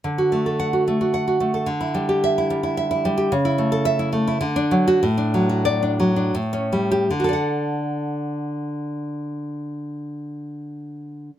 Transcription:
\new Staff \with { instrumentName = "Nylon-string guitar" } { \time 3/4 \key d \major \tempo 4 = 98 << { r4 fis''8 r4. | r4 e''8 r4. | r4 e''8 r4 r16 fis'16 | r4 d''8 r4 r16 g'16 |
<d fis' a' d'' fis''>2.~ | <d fis' a' d'' fis''>2. | } \\ { d16 fis'16 a16 a'8 fis'16 a16 fis'16 fis''16 fis'16 a16 a'16 | d16 e'16 g16 g'8 e'16 g16 e'16 e''16 e'16 g16 g'16 | cis16 e'16 a16 a'8 e'16 a16 e'16 d16 d'16 fis8 | a,16 d'16 fis16 fis'8 d'16 fis16 d'16 a,16 cis'16 g8 |
r2. | r2. | } >> }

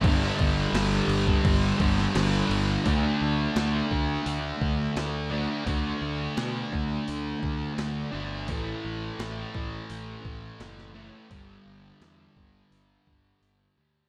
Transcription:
<<
  \new Staff \with { instrumentName = "Distorted electric guitar" } { \clef bass \time 4/4 \key d \major \tempo 4 = 85 <g, d g>2~ <g, d g>8 <g, d g>8 <g, d g>4 | <d a d'>2.~ <d a d'>8 <d a d'>8 | <d a d'>2.~ <d a d'>8 <d a d'>8 | <a, e a>2.~ <a, e a>8 <a, e a>8 |
<g, d g>2.~ <g, d g>8 <g, d g>8 | }
  \new Staff \with { instrumentName = "Fingered electric bass" } { \clef bass \time 4/4 \key d \major g,,8 g,,8 g,,8 g,,8 g,,8 g,,8 g,,8 g,,8 | d,8 d,8 d,8 d,8 d,8 d,8 d,4 | d,8 d,8 b,8 d,8 d,8 d,8 d,8 g,,8 | a,,8 a,,8 a,,8 a,,8 a,,8 a,,8 fis,,4 |
g,,8 g,,8 e,8 g,,8 g,,8 g,,8 g,,8 d,8 | }
  \new DrumStaff \with { instrumentName = "Drums" } \drummode { \time 4/4 <cymc bd>8 <cymc bd>8 <cymc sn>8 cymc16 bd16 <cymc bd>8 <cymc bd>16 sn16 <cymc sn>8 cymc8 | <hho bd>4 <hho sn>8 bd8 hho8 bd8 <hho sn>4 | <hho bd>4 <hho sn>8 bd8 hho8 bd8 <hho sn>4 | <hho bd>4 <hho sn>8 bd8 hho8 bd8 <hho sn>16 sn8. |
<hho bd>4 <hho sn>8 bd8 hho8 bd8 hho4 | }
>>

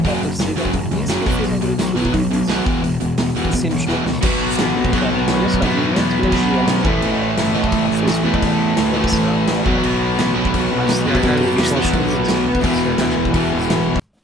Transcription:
<<
  \new Staff \with { instrumentName = "Overdriven electric guitar" } { \clef bass \time 4/4 \key e \dorian \tempo 4 = 172 r1 | r1 | r1 | <b, fis b>1 |
<b, fis b>2.~ <b, fis b>8 <a, e a>8~ | <a, e a>2.~ <a, e a>8 <a, e a>8~ | <a, e a>2.~ <a, e a>8 <b, fis b>8~ | <b, fis b>2.~ <b, fis b>8 <b, fis b>8~ |
<b, fis b>2.~ <b, fis b>8 r8 | <e, b, e>1 | }
  \new Staff \with { instrumentName = "Distorted electric guitar" } { \clef bass \time 4/4 \key e \dorian <fis, cis fis>8 <fis, cis>8 <fis, cis>8 <fis, cis fis>8 <fis, cis>8 <fis, cis>8 <fis, cis fis>8 <b, fis b>8 | <b, fis>8 <b, fis>8 <b, fis>8 <b, fis b>8 <b, fis>8 <b, fis>8 <b, fis b>8 <e, b, e>8 | <e, b,>8 <e, b,>8 <e, b,>8 <e, b, e>8 <e, b,>8 <e, b,>8 <e, b, e>8 <e, b,>8 | <b, fis b>2 <b, fis b>2 |
<b, fis b>2 <b, fis b>4. <a, e a>8~ | <a, e a>4. <a, e a>2 <a, e a>8~ | <a, e a>4. <a, e a>2 <b, fis b>8~ | <b, fis b>4. <b, fis b>2 <b, fis b>8~ |
<b, fis b>4. <b, fis b>2 r8 | <e, b, e>2 <e, b, e>2 | }
  \new Staff \with { instrumentName = "Overdriven electric guitar" } { \clef bass \time 4/4 \key e \dorian <fis, cis fis>8 <fis, cis>8 <fis, cis>8 <fis, cis fis>8 <fis, cis>8 <fis, cis>8 <fis, cis fis>8 <b, fis b>8 | <b, fis>8 <b, fis>8 <b, fis>8 <b, fis b>8 <b, fis>8 <b, fis>8 <b, fis b>8 <e, b, e>8 | <e, b,>8 <e, b,>8 <e, b,>8 <e, b, e>8 <e, b,>8 <e, b,>8 <e, b, e>8 <e, b,>8 | <b, fis b>2 <b, fis b>2 |
<b, fis b>2 <b, fis b>4. <a, e a>8~ | <a, e a>4. <a, e a>2 <a, e a>8~ | <a, e a>4. <a, e a>2 <b, fis b>8~ | <b, fis b>4. <b, fis b>2 <b, fis b>8~ |
<b, fis b>4. <b, fis b>2 r8 | <e, b, e>2 <e, b, e>2 | }
  \new Staff \with { instrumentName = "Picked electric bass" } { \clef bass \time 4/4 \key e \dorian fis,,8 fis,,8 fis,,8 fis,8 fis,,8 cis,8 fis,,8 b,,8 | b,,8 b,,8 b,,8 b,,8 b,,8 b,,8 b,,8 e,,8 | e,,8 e,,8 e,,8 e,8 e,,8 b,,8 e,,8 cis,8 | b,,4 a,,8 b,,8 b,,8 b,,8 b,,8 fis,8 |
fis,4 e,4 b,,4 b,,8 a,,8 | a,,4 g,,8 a,,8 a,,8 a,,8 a,,8 e,8 | e,4 d,4 a,,4 a,,8 b,,8 | b,,4 a,,8 b,,8 b,,8 b,,8 b,,8 fis,8 |
fis,4 e,4 b,,4 b,,8 d,8 | e,,4 d,8 e,,8 e,,8 e,,8 e,,8 b,,8 | }
  \new DrumStaff \with { instrumentName = "Drums" } \drummode { \time 4/4 <hho bd>8 hho8 <hho sn>8 hho16 bd16 <hho bd>8 hho8 <hho sn>8 <hho bd>8 | hho8 hho8 <hho sn>8 hho16 bd16 <hho bd>8 hho8 <hho sn>8 <hho bd>8 | hho8 hho8 <hho sn>8 hho16 bd16 <hho bd>8 hho8 sn8 sn8 | <cymc bd>4 <cymc sn>8. bd16 <cymc bd>4 <cymc sn>8. bd16 |
<cymc bd>4 <cymc sn>8. bd16 <cymc bd>4 <cymc sn>8 bd8 | cymc4 <cymc sn>8. bd16 <cymc bd>4 <cymc sn>8. bd16 | <cymc bd>4 <cymc sn>8. bd16 <cymc bd>4 <cymc sn>8 bd8 | cymc4 <cymc sn>8. bd16 <cymc bd>4 <cymc sn>8. bd16 |
<cymc bd>4 <cymc sn>8. bd16 <cymc bd>4 <cymc sn>8. bd16 | <cymc bd>4 <cymc sn>8. bd16 <cymc bd>4 <cymc sn>8. bd16 | }
>>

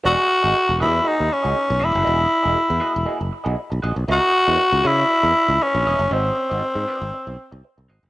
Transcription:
<<
  \new Staff \with { instrumentName = "Clean electric guitar" } { \time 4/4 \key e \lydian \tempo 4 = 118 <ais fis' gis' dis''>8 r16 <ais fis' gis' dis''>16 r8 <ais fis' gis' dis''>16 r16 <ais fis' gis' dis''>16 r8 <ais fis' gis' dis''>16 r8 <ais fis' gis' dis''>16 r16 | <ais fis' gis' dis''>8 r16 <ais fis' gis' dis''>16 r8 <ais fis' gis' dis''>16 r16 <ais fis' gis' dis''>16 r8 <ais fis' gis' dis''>16 r8 <ais fis' gis' dis''>16 r16 | <cis' e' ais' dis''>8 r16 <cis' e' ais' dis''>16 r8 <cis' e' ais' dis''>16 r8 <cis' e' ais' dis''>16 r4 <cis' e' ais' dis''>16 r16 | <dis' fis' bis' dis''>8 r16 <dis' fis' bis' dis''>16 r8 <dis' fis' bis' dis''>8 r4. <dis' fis' bis' dis''>16 r16 | }
  \new Staff \with { instrumentName = "Tenor saxophone" } { \time 4/4 \key e \lydian fis'4. e'8 dis'8 cis'4 e'8~ | e'2~ e'8 r4. | fis'4. e'4. cis'4 | bis2. r4 | }
  \new Staff \with { instrumentName = "Fingered electric bass" } { \clef bass \time 4/4 \key e \lydian e,,16 r8 gis,,16 r16 e,,16 e,8 r16 dis,16 r16 cis,16 r16 b,,16 e,,16 fis,,16 | e,,8 r16 e,,16 r16 e,16 r16 e,,16 r16 fis,,16 r16 b,,16 r16 b,,16 ais,,16 b,,16 | cis,16 r8 e,16 r16 cis,16 cis8 r16 e,16 r16 cis,16 r16 ais,,16 e,,16 fis,,16 | gis,,8 r16 gis,,16 r16 gis,16 r16 gis,,16 r16 b,,16 r16 bis,,16 r16 bis,,16 gis,,16 fis,,16 | }
>>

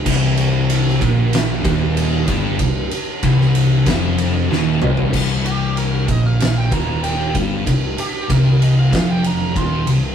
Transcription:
<<
  \new Staff \with { instrumentName = "Lead electric guitar" } { \time 4/4 \key c \minor \tempo 4 = 95 r1 | r1 | r8 g'8 bes'8 ees''16 f''8 g''16 bes''8 g''8 r8 | r8 g'8 bes'8 ees''16 f''8 g''16 bes''8 c'''8 r8 | }
  \new Staff \with { instrumentName = "Distorted electric guitar" } { \clef bass \time 4/4 \key c \minor c,4. bes,4 ees,4 g,8 | c,8 r8 c,4 f,4 ees,8 c,8 | c,4. bes,4 ees,4 g,8 | c,8 r8 c,4 f,4 ees,8 c,8 | }
  \new Staff \with { instrumentName = "Distorted electric guitar" } { \clef bass \time 4/4 \key c \minor c,4. bes,4 ees,4 g,8 | c,8 r8 c,4 f,4 ees,8 c,8 | c,4. bes,4 ees,4 g,8 | c,8 r8 c,4 f,4 ees,8 c,8 | }
  \new Staff \with { instrumentName = "Distorted electric guitar" } { \clef bass \time 4/4 \key c \minor c,4. bes,4 ees,4 g,8 | c,8 r8 c,4 f,4 ees,8 c,8 | r1 | r1 | }
  \new Staff \with { instrumentName = "Picked electric bass" } { \clef bass \time 4/4 \key c \minor c,,4. bes,,4 ees,,4 g,,8 | c,,8 r8 c,,4 f,,4 ees,,8 c,,8 | c,,4. bes,,4 ees,,4 g,,8 | c,,8 r8 c,,4 f,,4 ees,,8 c,,8 | }
  \new DrumStaff \with { instrumentName = "Drums" } \drummode { \time 4/4 <cymc bd>8 cymr8 cymr16 sn16 <bd cymr>8 <cymr sn>8 <bd cymr>8 cymr8 <bd cymr>8 | <bd cymr>8 cymr8 <bd cymr>16 sn16 cymr8 <bd cymr sn>8 cymr8 sn8 toml16 tomfh16 | <cymc bd>8 cymr8 cymr8 <bd cymr>8 <cymr sn>8 <bd cymr>8 cymr8 <bd cymr>8 | <bd cymr>8 cymr8 <bd cymr>8 cymr8 <bd cymr sn>8 cymr8 <bd cymr>8 cymr8 | }
>>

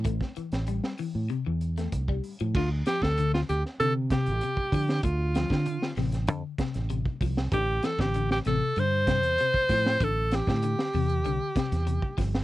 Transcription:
<<
  \new Staff \with { instrumentName = "Alto saxophone" } { \time 4/4 \key d \minor \tempo 4 = 97 r1 | f'8 g'16 a'8 f'16 g'8 a'8 g'4. | f'4. r2 r8 | g'8 a'16 g'8 g'16 a'8 c''2 |
a'8 g'2. r8 | }
  \new Staff \with { instrumentName = "Clean electric guitar" } { \clef bass \time 4/4 \key d \minor a8 e8 g8 e8 c16 e8 a8 g8 f16 | d8 f16 d16 d8 r8 d8 c8 c8 f8 | r8 f16 d16 d8 c8 d8 c8 c8 f8 | d8 e16 d16 d8 c8 d8 c8 c8 f8 |
d8 e16 d16 d8 c8 d8 c8 c8 f8 | }
  \new Staff \with { instrumentName = "Fingered electric bass" } { \clef bass \time 4/4 \key d \minor a,,16 r8 a,,8 r8 a,16 r16 e,8. c,8 r16 a,16 | d,8 r16 d,8. d,16 r16 c8. a,,16 r8 d8 | d,8. d8 r16 a,,8 f,16 r8 a,,8 r16 c,8 | a,,8 r16 a,,8. a,,16 r16 g,8. e,16 r8 a,8 |
a,,8. a,8 r16 e,8 c,16 r8 e,8 r16 g,,8 | }
  \new DrumStaff \with { instrumentName = "Drums" } \drummode { \time 4/4 <hh bd>16 <bd sn>16 hh16 <hh sn>16 hh16 sn16 hho8 hh8 hh16 <hh sn>16 <hh bd>16 bd16 hho16 hh16 | <cymc bd>8 <hh sn>16 <bd sn>16 hh16 sn16 hh16 sn16 hh8 <hh bd sn>16 hh16 hh16 bd16 <hho bd>16 sn16 | <hh bd>8 <hh sn>16 <bd sn>16 hh16 sn16 <hho sn>16 <hh sn>16 hh8 <hh bd sn>16 <hh sn>16 hh16 bd16 <hho bd>16 sn16 | <hh bd>8 <hh sn>16 <bd sn>16 hh16 sn16 <hh sn>8 hh8 <hh bd sn>16 hh16 hh16 bd16 <hho bd sn>16 sn16 |
<hh bd>8 <hh sn>16 <bd sn>16 hh16 sn16 hho16 hh16 hh8 <hh bd sn>16 <hh sn>16 hh16 bd16 <hho bd sn>16 sn16 | }
>>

